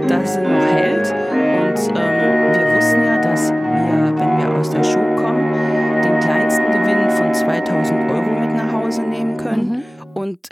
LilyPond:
<<
  \new Staff \with { instrumentName = "Flute" } { \time 5/4 \key ees \dorian \tempo 4 = 109 des''2. ees''4 r8 ees''8~ | ees''1 r4 | ees''1~ ees''4~ | ees''1~ ees''4 | }
  \new Staff \with { instrumentName = "Felt piano" } { \time 5/4 \key ees \dorian c'8 ges'8 c'8 ges'8 bes8 aes'8 c'4 aes'4 | bes8 bes'4 bes8 ges'8 ees'8 ges'8 ees'8 ges'8 bes8 | <ees' ges' bes' ees''>1~ <ees' ges' bes' ees''>4~ | <ees' ges' bes' ees''>1~ <ees' ges' bes' ees''>4 | }
  \new Staff \with { instrumentName = "Vibraphone" } { \time 5/4 \key ees \dorian aes'4 ges'4 aes'4 bes'2 | ges'4 ees'2. ges'4 | ges'1~ ges'4~ | ges'1~ ges'4 | }
  \new Staff \with { instrumentName = "Ambient pad" } { \time 5/4 \key ees \dorian << { ges'1~ ges'4~ | ges'1~ ges'4 | <ees des' ges'>1~ <ees des' ges'>4~ | <ees des' ges'>1~ <ees des' ges'>4 | } \\ { <c bes>1~ <c bes>4 | <ees des'>1~ <ees des'>4 | r1 r4 | r1 r4 | } >> }
  \new Staff \with { instrumentName = "Cello" } { \clef bass \time 5/4 \key ees \dorian aes,4 ees4 aes,4 ees4 aes,4 | ees,4 bes,4 ees,4 bes,4 ees,4 | ees,1~ ees,4~ | ees,1~ ees,4 | }
>>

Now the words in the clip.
dass sie noch hält. Und ähm, wir wussten ja, dass wir, wenn wir aus der Show kommen, den kleinsten Gewinn von 2000 Euro mit nach Hause nehmen können mhm. und